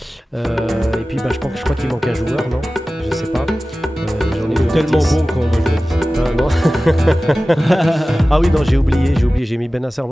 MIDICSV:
0, 0, Header, 1, 6, 480
1, 0, Start_track
1, 0, Key_signature, 1, "minor"
1, 0, Tempo, 483871
1, 449, Time_signature, 4, 2, 24, 8
1, 9308, End_track
2, 0, Start_track
2, 0, Title_t, "Tine electric piano"
2, 0, Program_c, 0, 4
2, 4285, Note_on_c, 0, 64, 64
2, 4286, Note_on_c, 0, 59, 73
2, 4286, Note_on_c, 0, 67, 63
2, 4288, Note_on_c, 0, 74, 79
2, 4623, Note_off_c, 0, 59, 0
2, 4623, Note_off_c, 0, 64, 0
2, 4623, Note_off_c, 0, 67, 0
2, 4624, Note_off_c, 0, 74, 0
2, 4652, Note_on_c, 0, 59, 91
2, 4653, Note_on_c, 0, 64, 79
2, 4653, Note_on_c, 0, 67, 82
2, 4654, Note_on_c, 0, 74, 98
2, 4980, Note_off_c, 0, 59, 0
2, 4981, Note_off_c, 0, 64, 0
2, 4981, Note_off_c, 0, 67, 0
2, 4981, Note_off_c, 0, 74, 0
2, 5003, Note_on_c, 0, 74, 96
2, 5004, Note_on_c, 0, 67, 80
2, 5005, Note_on_c, 0, 59, 87
2, 5005, Note_on_c, 0, 64, 79
2, 5082, Note_off_c, 0, 74, 0
2, 5083, Note_off_c, 0, 59, 0
2, 5083, Note_off_c, 0, 64, 0
2, 5083, Note_off_c, 0, 67, 0
2, 5369, Note_on_c, 0, 59, 88
2, 5370, Note_on_c, 0, 67, 80
2, 5371, Note_on_c, 0, 64, 79
2, 5371, Note_on_c, 0, 74, 94
2, 5822, Note_off_c, 0, 59, 0
2, 5822, Note_off_c, 0, 67, 0
2, 5823, Note_off_c, 0, 64, 0
2, 5823, Note_off_c, 0, 74, 0
2, 5853, Note_on_c, 0, 67, 70
2, 5854, Note_on_c, 0, 59, 81
2, 5854, Note_on_c, 0, 64, 73
2, 5855, Note_on_c, 0, 74, 89
2, 6181, Note_off_c, 0, 59, 0
2, 6181, Note_off_c, 0, 64, 0
2, 6181, Note_off_c, 0, 67, 0
2, 6182, Note_off_c, 0, 74, 0
2, 6207, Note_on_c, 0, 64, 66
2, 6208, Note_on_c, 0, 59, 73
2, 6208, Note_on_c, 0, 67, 68
2, 6208, Note_on_c, 0, 74, 83
2, 6543, Note_off_c, 0, 64, 0
2, 6544, Note_off_c, 0, 59, 0
2, 6544, Note_off_c, 0, 67, 0
2, 6544, Note_off_c, 0, 74, 0
2, 6571, Note_on_c, 0, 67, 84
2, 6571, Note_on_c, 0, 74, 97
2, 6572, Note_on_c, 0, 59, 90
2, 6572, Note_on_c, 0, 64, 81
2, 6900, Note_off_c, 0, 59, 0
2, 6900, Note_off_c, 0, 64, 0
2, 6900, Note_off_c, 0, 67, 0
2, 6900, Note_off_c, 0, 74, 0
2, 6929, Note_on_c, 0, 64, 80
2, 6929, Note_on_c, 0, 74, 94
2, 6930, Note_on_c, 0, 59, 87
2, 6930, Note_on_c, 0, 67, 80
2, 7005, Note_off_c, 0, 64, 0
2, 7005, Note_off_c, 0, 74, 0
2, 7006, Note_off_c, 0, 59, 0
2, 7006, Note_off_c, 0, 67, 0
2, 9308, End_track
3, 0, Start_track
3, 0, Title_t, "Nylon-string guitar"
3, 0, Program_c, 1, 24
3, 443, Note_on_c, 1, 52, 81
3, 565, Note_off_c, 1, 52, 0
3, 685, Note_on_c, 1, 55, 72
3, 806, Note_off_c, 1, 55, 0
3, 927, Note_on_c, 1, 52, 81
3, 996, Note_off_c, 1, 52, 0
3, 1163, Note_on_c, 1, 59, 94
3, 1285, Note_off_c, 1, 59, 0
3, 1404, Note_on_c, 1, 55, 83
3, 1526, Note_off_c, 1, 55, 0
3, 1531, Note_on_c, 1, 59, 75
3, 1636, Note_off_c, 1, 59, 0
3, 1768, Note_on_c, 1, 50, 96
3, 1874, Note_off_c, 1, 50, 0
3, 2007, Note_on_c, 1, 52, 97
3, 2114, Note_off_c, 1, 52, 0
3, 2247, Note_on_c, 1, 52, 97
3, 2313, Note_off_c, 1, 52, 0
3, 2361, Note_on_c, 1, 47, 94
3, 2433, Note_off_c, 1, 47, 0
3, 2605, Note_on_c, 1, 59, 73
3, 2720, Note_off_c, 1, 59, 0
3, 2846, Note_on_c, 1, 52, 100
3, 2960, Note_off_c, 1, 52, 0
3, 3085, Note_on_c, 1, 52, 96
3, 3206, Note_off_c, 1, 52, 0
3, 3326, Note_on_c, 1, 47, 98
3, 3395, Note_off_c, 1, 47, 0
3, 3451, Note_on_c, 1, 57, 102
3, 3515, Note_off_c, 1, 57, 0
3, 3693, Note_on_c, 1, 52, 72
3, 3797, Note_off_c, 1, 52, 0
3, 3931, Note_on_c, 1, 52, 100
3, 3994, Note_off_c, 1, 52, 0
3, 4171, Note_on_c, 1, 52, 100
3, 4277, Note_off_c, 1, 52, 0
3, 4289, Note_on_c, 1, 52, 80
3, 4408, Note_off_c, 1, 52, 0
3, 4527, Note_on_c, 1, 55, 73
3, 4647, Note_off_c, 1, 55, 0
3, 4766, Note_on_c, 1, 52, 78
3, 4835, Note_off_c, 1, 52, 0
3, 5005, Note_on_c, 1, 59, 99
3, 5126, Note_off_c, 1, 59, 0
3, 5248, Note_on_c, 1, 55, 78
3, 5368, Note_off_c, 1, 55, 0
3, 5374, Note_on_c, 1, 59, 75
3, 5477, Note_off_c, 1, 59, 0
3, 5615, Note_on_c, 1, 50, 98
3, 5718, Note_off_c, 1, 50, 0
3, 5854, Note_on_c, 1, 52, 99
3, 5957, Note_off_c, 1, 52, 0
3, 6092, Note_on_c, 1, 52, 100
3, 6155, Note_off_c, 1, 52, 0
3, 6207, Note_on_c, 1, 47, 98
3, 6276, Note_off_c, 1, 47, 0
3, 6446, Note_on_c, 1, 59, 76
3, 6560, Note_off_c, 1, 59, 0
3, 6686, Note_on_c, 1, 52, 100
3, 6801, Note_off_c, 1, 52, 0
3, 6924, Note_on_c, 1, 52, 99
3, 7046, Note_off_c, 1, 52, 0
3, 7165, Note_on_c, 1, 47, 99
3, 7235, Note_off_c, 1, 47, 0
3, 7291, Note_on_c, 1, 57, 101
3, 7355, Note_off_c, 1, 57, 0
3, 7534, Note_on_c, 1, 52, 76
3, 7637, Note_off_c, 1, 52, 0
3, 7771, Note_on_c, 1, 52, 103
3, 7835, Note_off_c, 1, 52, 0
3, 8014, Note_on_c, 1, 52, 97
3, 8113, Note_off_c, 1, 52, 0
3, 8125, Note_on_c, 1, 52, 82
3, 8246, Note_off_c, 1, 52, 0
3, 8368, Note_on_c, 1, 55, 74
3, 8488, Note_off_c, 1, 55, 0
3, 8610, Note_on_c, 1, 52, 79
3, 8677, Note_off_c, 1, 52, 0
3, 8851, Note_on_c, 1, 59, 99
3, 8969, Note_off_c, 1, 59, 0
3, 9091, Note_on_c, 1, 55, 84
3, 9209, Note_off_c, 1, 55, 0
3, 9219, Note_on_c, 1, 59, 74
3, 9308, Note_off_c, 1, 59, 0
3, 9308, End_track
4, 0, Start_track
4, 0, Title_t, "Sub bass"
4, 0, Program_c, 2, 38
4, 4525, Note_on_c, 2, 40, 100
4, 4620, Note_off_c, 2, 40, 0
4, 4891, Note_on_c, 2, 40, 92
4, 5200, Note_off_c, 2, 40, 0
4, 5245, Note_on_c, 2, 40, 82
4, 5561, Note_off_c, 2, 40, 0
4, 5614, Note_on_c, 2, 40, 99
4, 5921, Note_off_c, 2, 40, 0
4, 6093, Note_on_c, 2, 28, 102
4, 6401, Note_off_c, 2, 28, 0
4, 6449, Note_on_c, 2, 40, 99
4, 6542, Note_off_c, 2, 40, 0
4, 6816, Note_on_c, 2, 40, 90
4, 7122, Note_off_c, 2, 40, 0
4, 8370, Note_on_c, 2, 40, 99
4, 8463, Note_off_c, 2, 40, 0
4, 8733, Note_on_c, 2, 40, 92
4, 9041, Note_off_c, 2, 40, 0
4, 9090, Note_on_c, 2, 40, 83
4, 9308, Note_off_c, 2, 40, 0
4, 9308, End_track
5, 0, Start_track
5, 0, Title_t, "Djembe"
5, 441, Note_on_c, 9, 63, 66
5, 540, Note_off_c, 9, 63, 0
5, 680, Note_on_c, 9, 62, 75
5, 779, Note_off_c, 9, 62, 0
5, 810, Note_on_c, 9, 63, 95
5, 909, Note_off_c, 9, 63, 0
5, 1289, Note_on_c, 9, 63, 66
5, 1388, Note_off_c, 9, 63, 0
5, 1643, Note_on_c, 9, 62, 84
5, 1644, Note_on_c, 9, 63, 94
5, 1742, Note_off_c, 9, 62, 0
5, 1743, Note_off_c, 9, 63, 0
5, 2126, Note_on_c, 9, 63, 65
5, 2225, Note_off_c, 9, 63, 0
5, 2493, Note_on_c, 9, 63, 97
5, 2592, Note_off_c, 9, 63, 0
5, 2614, Note_on_c, 9, 62, 73
5, 2713, Note_off_c, 9, 62, 0
5, 2971, Note_on_c, 9, 63, 60
5, 3070, Note_off_c, 9, 63, 0
5, 3333, Note_on_c, 9, 63, 102
5, 3432, Note_off_c, 9, 63, 0
5, 3453, Note_on_c, 9, 62, 87
5, 3552, Note_off_c, 9, 62, 0
5, 3803, Note_on_c, 9, 63, 72
5, 3903, Note_off_c, 9, 63, 0
5, 4043, Note_on_c, 9, 62, 78
5, 4142, Note_off_c, 9, 62, 0
5, 4177, Note_on_c, 9, 63, 93
5, 4276, Note_off_c, 9, 63, 0
5, 4526, Note_on_c, 9, 62, 78
5, 4625, Note_off_c, 9, 62, 0
5, 4652, Note_on_c, 9, 63, 63
5, 4751, Note_off_c, 9, 63, 0
5, 4999, Note_on_c, 9, 63, 90
5, 5099, Note_off_c, 9, 63, 0
5, 5486, Note_on_c, 9, 63, 69
5, 5488, Note_on_c, 9, 62, 88
5, 5585, Note_off_c, 9, 63, 0
5, 5587, Note_off_c, 9, 62, 0
5, 5859, Note_on_c, 9, 63, 89
5, 5958, Note_off_c, 9, 63, 0
5, 6331, Note_on_c, 9, 63, 71
5, 6430, Note_off_c, 9, 63, 0
5, 6446, Note_on_c, 9, 62, 76
5, 6545, Note_off_c, 9, 62, 0
5, 6691, Note_on_c, 9, 63, 83
5, 6791, Note_off_c, 9, 63, 0
5, 8135, Note_on_c, 9, 63, 67
5, 8234, Note_off_c, 9, 63, 0
5, 8369, Note_on_c, 9, 62, 86
5, 8468, Note_off_c, 9, 62, 0
5, 8496, Note_on_c, 9, 63, 93
5, 8596, Note_off_c, 9, 63, 0
5, 8979, Note_on_c, 9, 63, 69
5, 9078, Note_off_c, 9, 63, 0
5, 9308, End_track
6, 0, Start_track
6, 0, Title_t, "Drums"
6, 445, Note_on_c, 9, 36, 114
6, 455, Note_on_c, 9, 82, 37
6, 544, Note_off_c, 9, 36, 0
6, 554, Note_off_c, 9, 82, 0
6, 573, Note_on_c, 9, 37, 89
6, 672, Note_off_c, 9, 37, 0
6, 691, Note_on_c, 9, 82, 88
6, 791, Note_off_c, 9, 82, 0
6, 820, Note_on_c, 9, 82, 50
6, 919, Note_off_c, 9, 82, 0
6, 925, Note_on_c, 9, 36, 100
6, 928, Note_on_c, 9, 37, 78
6, 935, Note_on_c, 9, 82, 38
6, 1025, Note_off_c, 9, 36, 0
6, 1027, Note_off_c, 9, 37, 0
6, 1034, Note_off_c, 9, 82, 0
6, 1173, Note_on_c, 9, 82, 85
6, 1272, Note_off_c, 9, 82, 0
6, 1293, Note_on_c, 9, 37, 91
6, 1301, Note_on_c, 9, 82, 50
6, 1393, Note_off_c, 9, 37, 0
6, 1400, Note_off_c, 9, 82, 0
6, 1406, Note_on_c, 9, 36, 116
6, 1415, Note_on_c, 9, 82, 36
6, 1505, Note_off_c, 9, 36, 0
6, 1514, Note_off_c, 9, 82, 0
6, 1649, Note_on_c, 9, 37, 80
6, 1657, Note_on_c, 9, 82, 90
6, 1749, Note_off_c, 9, 37, 0
6, 1756, Note_off_c, 9, 82, 0
6, 1782, Note_on_c, 9, 82, 50
6, 1881, Note_off_c, 9, 82, 0
6, 1886, Note_on_c, 9, 36, 100
6, 1897, Note_on_c, 9, 82, 41
6, 1985, Note_off_c, 9, 36, 0
6, 1997, Note_off_c, 9, 82, 0
6, 2012, Note_on_c, 9, 37, 100
6, 2111, Note_off_c, 9, 37, 0
6, 2133, Note_on_c, 9, 82, 89
6, 2232, Note_off_c, 9, 82, 0
6, 2262, Note_on_c, 9, 82, 53
6, 2361, Note_off_c, 9, 82, 0
6, 2366, Note_on_c, 9, 36, 124
6, 2368, Note_on_c, 9, 37, 80
6, 2375, Note_on_c, 9, 82, 39
6, 2466, Note_off_c, 9, 36, 0
6, 2467, Note_off_c, 9, 37, 0
6, 2474, Note_off_c, 9, 82, 0
6, 2616, Note_on_c, 9, 82, 92
6, 2716, Note_off_c, 9, 82, 0
6, 2736, Note_on_c, 9, 37, 93
6, 2743, Note_on_c, 9, 82, 52
6, 2835, Note_off_c, 9, 37, 0
6, 2842, Note_off_c, 9, 82, 0
6, 2847, Note_on_c, 9, 36, 101
6, 2858, Note_on_c, 9, 82, 39
6, 2946, Note_off_c, 9, 36, 0
6, 2957, Note_off_c, 9, 82, 0
6, 3091, Note_on_c, 9, 37, 78
6, 3098, Note_on_c, 9, 82, 90
6, 3190, Note_off_c, 9, 37, 0
6, 3197, Note_off_c, 9, 82, 0
6, 3223, Note_on_c, 9, 82, 53
6, 3322, Note_off_c, 9, 82, 0
6, 3326, Note_on_c, 9, 36, 118
6, 3337, Note_on_c, 9, 82, 38
6, 3425, Note_off_c, 9, 36, 0
6, 3436, Note_off_c, 9, 82, 0
6, 3455, Note_on_c, 9, 37, 96
6, 3554, Note_off_c, 9, 37, 0
6, 3575, Note_on_c, 9, 82, 95
6, 3674, Note_off_c, 9, 82, 0
6, 3701, Note_on_c, 9, 82, 53
6, 3800, Note_off_c, 9, 82, 0
6, 3806, Note_on_c, 9, 36, 107
6, 3807, Note_on_c, 9, 37, 85
6, 3814, Note_on_c, 9, 82, 40
6, 3905, Note_off_c, 9, 36, 0
6, 3906, Note_off_c, 9, 37, 0
6, 3913, Note_off_c, 9, 82, 0
6, 4054, Note_on_c, 9, 82, 94
6, 4153, Note_off_c, 9, 82, 0
6, 4174, Note_on_c, 9, 37, 93
6, 4181, Note_on_c, 9, 82, 53
6, 4273, Note_off_c, 9, 37, 0
6, 4280, Note_off_c, 9, 82, 0
6, 4285, Note_on_c, 9, 36, 123
6, 4293, Note_on_c, 9, 82, 39
6, 4385, Note_off_c, 9, 36, 0
6, 4392, Note_off_c, 9, 82, 0
6, 4524, Note_on_c, 9, 37, 78
6, 4532, Note_on_c, 9, 82, 93
6, 4624, Note_off_c, 9, 37, 0
6, 4631, Note_off_c, 9, 82, 0
6, 4658, Note_on_c, 9, 82, 52
6, 4757, Note_off_c, 9, 82, 0
6, 4765, Note_on_c, 9, 36, 110
6, 4772, Note_on_c, 9, 82, 40
6, 4864, Note_off_c, 9, 36, 0
6, 4872, Note_off_c, 9, 82, 0
6, 4890, Note_on_c, 9, 37, 100
6, 4989, Note_off_c, 9, 37, 0
6, 5013, Note_on_c, 9, 82, 93
6, 5112, Note_off_c, 9, 82, 0
6, 5139, Note_on_c, 9, 82, 52
6, 5238, Note_off_c, 9, 82, 0
6, 5245, Note_on_c, 9, 36, 124
6, 5245, Note_on_c, 9, 37, 73
6, 5253, Note_on_c, 9, 82, 38
6, 5344, Note_off_c, 9, 36, 0
6, 5345, Note_off_c, 9, 37, 0
6, 5352, Note_off_c, 9, 82, 0
6, 5493, Note_on_c, 9, 82, 97
6, 5593, Note_off_c, 9, 82, 0
6, 5614, Note_on_c, 9, 37, 93
6, 5621, Note_on_c, 9, 82, 53
6, 5713, Note_off_c, 9, 37, 0
6, 5720, Note_off_c, 9, 82, 0
6, 5725, Note_on_c, 9, 36, 110
6, 5737, Note_on_c, 9, 82, 41
6, 5824, Note_off_c, 9, 36, 0
6, 5836, Note_off_c, 9, 82, 0
6, 5968, Note_on_c, 9, 37, 79
6, 5976, Note_on_c, 9, 82, 99
6, 6068, Note_off_c, 9, 37, 0
6, 6075, Note_off_c, 9, 82, 0
6, 6102, Note_on_c, 9, 82, 56
6, 6201, Note_off_c, 9, 82, 0
6, 6206, Note_on_c, 9, 36, 121
6, 6218, Note_on_c, 9, 82, 38
6, 6305, Note_off_c, 9, 36, 0
6, 6318, Note_off_c, 9, 82, 0
6, 6336, Note_on_c, 9, 37, 86
6, 6436, Note_off_c, 9, 37, 0
6, 6458, Note_on_c, 9, 82, 95
6, 6557, Note_off_c, 9, 82, 0
6, 6585, Note_on_c, 9, 82, 52
6, 6684, Note_off_c, 9, 82, 0
6, 6687, Note_on_c, 9, 36, 105
6, 6692, Note_on_c, 9, 37, 77
6, 6699, Note_on_c, 9, 82, 40
6, 6786, Note_off_c, 9, 36, 0
6, 6791, Note_off_c, 9, 37, 0
6, 6798, Note_off_c, 9, 82, 0
6, 6937, Note_on_c, 9, 82, 91
6, 7037, Note_off_c, 9, 82, 0
6, 7058, Note_on_c, 9, 37, 89
6, 7065, Note_on_c, 9, 82, 52
6, 7157, Note_off_c, 9, 37, 0
6, 7165, Note_off_c, 9, 82, 0
6, 7652, Note_on_c, 9, 48, 63
6, 7752, Note_off_c, 9, 48, 0
6, 7779, Note_on_c, 9, 48, 65
6, 7879, Note_off_c, 9, 48, 0
6, 8018, Note_on_c, 9, 45, 81
6, 8117, Note_off_c, 9, 45, 0
6, 8129, Note_on_c, 9, 36, 121
6, 8132, Note_on_c, 9, 47, 89
6, 8139, Note_on_c, 9, 82, 38
6, 8228, Note_off_c, 9, 36, 0
6, 8231, Note_off_c, 9, 47, 0
6, 8238, Note_off_c, 9, 82, 0
6, 8258, Note_on_c, 9, 62, 51
6, 8358, Note_off_c, 9, 62, 0
6, 8378, Note_on_c, 9, 82, 91
6, 8381, Note_on_c, 9, 63, 68
6, 8477, Note_off_c, 9, 82, 0
6, 8481, Note_off_c, 9, 63, 0
6, 8499, Note_on_c, 9, 64, 108
6, 8504, Note_on_c, 9, 82, 50
6, 8598, Note_off_c, 9, 64, 0
6, 8603, Note_off_c, 9, 82, 0
6, 8608, Note_on_c, 9, 36, 105
6, 8619, Note_on_c, 9, 82, 40
6, 8708, Note_off_c, 9, 36, 0
6, 8718, Note_off_c, 9, 82, 0
6, 8738, Note_on_c, 9, 62, 41
6, 8837, Note_off_c, 9, 62, 0
6, 8851, Note_on_c, 9, 37, 92
6, 8854, Note_on_c, 9, 63, 89
6, 8855, Note_on_c, 9, 64, 99
6, 8858, Note_on_c, 9, 82, 88
6, 8950, Note_off_c, 9, 37, 0
6, 8954, Note_off_c, 9, 63, 0
6, 8955, Note_off_c, 9, 64, 0
6, 8957, Note_off_c, 9, 82, 0
6, 8975, Note_on_c, 9, 47, 81
6, 8982, Note_on_c, 9, 82, 50
6, 9074, Note_off_c, 9, 47, 0
6, 9082, Note_off_c, 9, 82, 0
6, 9089, Note_on_c, 9, 36, 120
6, 9089, Note_on_c, 9, 62, 58
6, 9091, Note_on_c, 9, 63, 107
6, 9100, Note_on_c, 9, 82, 36
6, 9188, Note_off_c, 9, 36, 0
6, 9188, Note_off_c, 9, 62, 0
6, 9190, Note_off_c, 9, 63, 0
6, 9199, Note_off_c, 9, 82, 0
6, 9308, End_track
0, 0, End_of_file